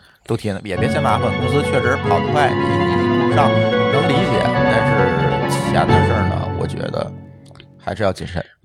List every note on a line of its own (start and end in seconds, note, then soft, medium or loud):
0.76 0.81 F#1 soft
0.76 2.06 F#2 soft
0.76 0.81 F#2 soft
0.76 1.37 F#2 medium
0.76 1.17 A3 soft
0.76 1.16 C#5 medium
0.76 0.81 C#5 soft
0.76 0.81 F#5 soft
0.76 2.00 C#6 soft
0.87 0.92 F#2 soft
0.87 0.92 F#5 soft
0.97 1.02 F#1 soft
0.97 1.02 F#2 soft
0.97 2.06 A3 soft
0.97 1.03 F#5 soft
0.97 1.03 A5 soft
1.09 1.13 F#2 soft
1.09 1.13 C#5 soft
1.09 1.14 F#5 soft
1.19 1.24 F#1 soft
1.19 1.23 F#2 soft
1.19 1.61 B3 soft
1.19 1.61 F#4 soft
1.19 1.28 B4 medium
1.19 1.25 F#5 soft
1.30 1.34 F#2 soft
1.30 1.35 F#5 soft
1.30 1.35 A5 soft
1.39 1.45 F#1 soft
1.39 1.45 F#2 soft
1.39 1.62 A4 medium
1.39 2.06 A4 soft
1.39 1.45 C#5 soft
1.39 1.46 F#5 soft
1.51 1.56 F#2 soft
1.51 1.57 F#5 soft
1.60 1.66 F#1 soft
1.60 1.66 F#2 soft
1.60 2.04 A3 soft
1.60 2.07 F#4 soft
1.60 1.82 B4 medium
1.60 1.67 F#5 soft
1.60 1.68 A5 soft
1.73 1.77 F#2 medium
1.73 1.78 C#5 soft
1.73 1.78 F#5 soft
1.82 1.88 F#1 soft
1.82 1.88 F#2 soft
1.82 2.06 C#3 soft
1.82 1.92 A4 medium
1.82 1.89 F#5 soft
1.94 1.98 F#2 soft
1.94 1.99 F#5 soft
1.94 2.00 A5 soft
2.04 2.08 G#1 medium
2.04 3.33 G#2 soft
2.04 2.09 G#2 medium
2.04 2.47 B3 soft
2.04 2.14 G#4 medium
2.04 2.10 B4 medium
2.04 2.10 F5 medium
2.04 3.29 B5 soft
2.15 2.20 G#2 soft
2.15 2.21 F5 soft
2.25 2.30 G#1 soft
2.25 2.30 G#2 soft
2.25 3.33 G#3 soft
2.25 2.47 F#4 medium
2.25 2.31 F5 soft
2.25 2.31 G#5 soft
2.37 2.41 G#2 medium
2.37 2.42 B4 medium
2.37 2.42 F5 medium
2.46 2.51 G#1 soft
2.46 2.52 G#2 soft
2.46 2.89 C#4 soft
2.46 3.33 F4 medium
2.46 2.88 F4 soft
2.46 2.52 F5 soft
2.58 2.62 G#2 soft
2.58 2.63 F5 soft
2.58 2.63 G#5 soft
2.68 2.72 G#1 medium
2.68 2.72 G#2 medium
2.68 3.33 G#4 soft
2.68 2.73 B4 medium
2.68 2.73 F5 medium
2.78 2.83 G#2 soft
2.78 2.84 F5 medium
2.89 2.93 G#1 soft
2.89 2.93 G#2 soft
2.89 3.30 B3 medium
2.89 3.33 F4 soft
2.89 2.94 F5 soft
2.89 2.94 G#5 soft
2.99 3.04 G#2 medium
2.99 3.04 B4 medium
2.99 3.04 F5 medium
3.10 3.14 G#1 soft
3.10 3.14 G#2 soft
3.10 3.32 F3 soft
3.10 3.15 F5 medium
3.20 3.24 G#2 soft
3.20 3.24 F5 medium
3.20 3.24 G#5 medium
3.31 3.35 A1 medium
3.31 3.35 A2 medium
3.31 4.15 A2 medium
3.31 3.72 A3 medium
3.31 3.35 A4 medium
3.31 3.71 C#5 medium
3.31 3.35 F#5 medium
3.31 4.12 C#6 medium
3.41 3.45 A2 medium
3.41 3.46 C#5 soft
3.41 3.46 F#5 soft
3.51 3.56 A1 medium
3.51 3.56 A2 medium
3.51 4.75 F#3 soft
3.51 3.56 F#5 soft
3.62 3.66 A2 medium
3.62 3.66 A4 medium
3.62 3.66 F#5 medium
3.71 3.77 A1 medium
3.71 3.76 A2 soft
3.71 4.13 C#4 medium
3.71 4.33 F#4 soft
3.71 3.92 B4 medium
3.71 3.76 C#5 soft
3.71 3.76 F#5 medium
3.82 3.87 A2 soft
3.82 3.86 F#5 medium
3.92 3.97 A1 medium
3.92 3.98 A2 medium
3.92 3.97 A4 medium
3.92 4.02 A4 medium
3.92 4.15 C#5 medium
3.92 3.97 F#5 medium
4.03 4.08 A2 soft
4.03 4.07 C#5 medium
4.03 4.07 F#5 medium
4.13 4.18 B1 medium
4.13 4.57 B2 medium
4.13 4.18 B2 soft
4.13 4.98 B3 medium
4.13 4.54 D5 medium
4.13 4.17 F#5 medium
4.13 4.56 B5 medium
4.23 4.28 B2 medium
4.23 4.28 B4 medium
4.23 4.28 F#5 medium
4.33 4.39 B1 medium
4.33 4.39 B2 medium
4.33 4.57 B4 medium
4.33 4.38 D5 medium
4.33 4.38 F#5 soft
4.44 4.49 B2 medium
4.44 4.48 F#5 medium
4.54 4.60 C#2 medium
4.54 5.42 C#3 medium
4.54 4.60 C#3 medium
4.54 4.58 A4 medium
4.54 4.97 C#5 medium
4.54 4.58 F#5 medium
4.54 5.43 A5 medium
4.65 4.71 C#3 medium
4.65 4.70 C#5 soft
4.65 4.70 F#5 soft
4.76 4.81 C#2 medium
4.76 4.81 C#3 soft
4.76 5.44 F#3 soft
4.76 4.81 F#5 medium
4.87 4.92 C#3 medium
4.87 4.91 A4 medium
4.87 4.92 F#5 medium
4.98 5.03 C#2 medium
4.98 5.03 C#3 soft
4.98 5.42 A3 medium
4.98 5.45 F#4 soft
4.98 5.09 B4 medium
4.98 5.02 C#5 soft
4.98 5.03 F#5 soft
5.08 5.14 C#3 medium
5.08 5.13 F#5 soft
5.19 5.25 C#2 medium
5.19 5.25 C#3 medium
5.19 5.24 A4 medium
5.19 5.45 A4 medium
5.19 5.24 F#5 medium
5.31 5.37 C#3 soft
5.31 5.35 C#5 medium
5.31 5.35 F#5 soft
5.42 5.47 C#2 soft
5.42 5.49 C#3 soft
5.42 5.90 C#3 soft
5.42 5.48 C#3 soft
5.42 5.66 C#4 medium
5.42 5.88 F4 medium
5.42 5.47 D5 soft
5.42 5.47 G#5 soft
5.42 5.67 B5 medium
5.50 5.57 C#3 soft
5.50 5.58 C#5 medium
5.50 5.58 D5 medium
5.55 5.60 C#3 medium
5.55 5.66 C#3 soft
5.65 5.70 C#2 soft
5.65 5.71 C#3 soft
5.65 5.74 C#3 medium
5.65 5.90 D4 soft
5.65 5.91 B4 soft
5.65 5.70 D5 soft
5.65 5.70 F5 soft
5.75 5.83 C#3 medium
5.75 5.83 C#3 soft
5.75 5.82 D5 soft
5.75 5.82 G#5 soft
5.85 6.13 F#1 medium
5.85 6.13 F#2 medium
5.85 6.09 F#2 loud
5.85 6.13 F#3 medium
5.85 6.13 A3 medium
5.85 6.13 C#4 medium
5.85 6.13 A4 medium
5.85 6.07 A4 medium
5.85 6.13 A5 medium
5.89 6.14 F#2 medium
5.89 6.13 A4 medium
5.89 6.13 C#5 medium
5.89 6.13 F#5 medium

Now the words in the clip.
都提，也别嫌麻烦。公司确实跑得快，你你顾不上，能理解，但是钱的事儿呢，我觉得还是要谨慎。